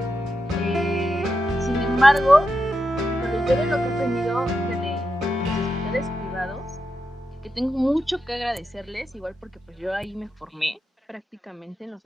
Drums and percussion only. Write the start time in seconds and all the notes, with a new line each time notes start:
0.01 closed hi-hat
0.25 kick, closed hi-hat
0.49 kick, cross-stick, closed hi-hat
0.75 closed hi-hat
0.99 closed hi-hat
1.24 kick, cross-stick, closed hi-hat
1.49 kick, closed hi-hat
1.74 closed hi-hat
1.98 cross-stick, closed hi-hat
2.23 kick, closed hi-hat
2.48 kick, closed hi-hat
2.72 closed hi-hat
2.97 cross-stick, closed hi-hat
3.22 kick, closed hi-hat
3.47 kick, cross-stick, closed hi-hat
3.72 closed hi-hat
3.96 closed hi-hat
4.22 kick, closed hi-hat
4.46 kick, cross-stick, closed hi-hat
4.72 closed hi-hat
4.96 closed hi-hat
5.21 kick, cross-stick, closed hi-hat
5.45 kick, crash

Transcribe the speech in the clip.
Eh, sin embargo, híjole, yo de lo que he aprendido, fíjate, en los hospitales privados, que tengo mucho que agradecerles, igual porque pues yo ahí me formé prácticamente en los